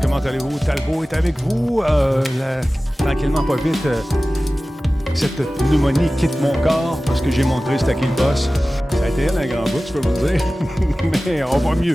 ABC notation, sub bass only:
X:1
M:4/4
L:1/16
Q:"Swing 16ths" 1/4=81
K:Em
V:1 name="Sub bass" clef=bass
B,,,2 z C,,2 z B,,, B,,2 z B,,, B,, z2 ^D,,,2 | E,,,3 G,,, z G,,, G,,,3 z F,,, E,, z2 B,,,2 | C,,2 z D,, z D,, D,,3 z C,, C, ^C,,2 ^E,,,2 | F,,,3 ^A,,, z A,,, A,,,3 z F,,, F,, z2 B,,,2 |]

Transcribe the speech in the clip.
Comment allez-vous? Talbot est avec vous. Euh, Tranquillement, pas vite. euh, Cette pneumonie quitte mon corps parce que j'ai montré c'était qui le boss. Ça a été elle un grand bout, je peux vous le dire. Mais on va mieux.